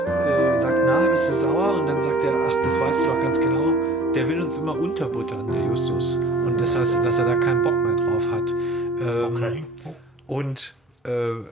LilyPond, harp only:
\new Staff \with { instrumentName = "Harp" } { \time 4/4 \key f \major \tempo 4 = 43 << { r1 | r4 <a' c'' f''>2. | } \\ { <f, bes'>16 e'16 d'16 e'16 g'16 c'16 g'16 c'16 f,16 e'16 d'16 e'16 g'16 c'16 g'16 c'16 | <f, c>1 | } >> }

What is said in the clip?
äh, sagt, na, bist du sauer? Und dann sagt er, ach, das weißt du doch ganz genau. Der will uns immer unterbuttern, der Justus. Und das heißt, dass er da keinen Bock mehr drauf hat. Ähm, Okay. Und äh,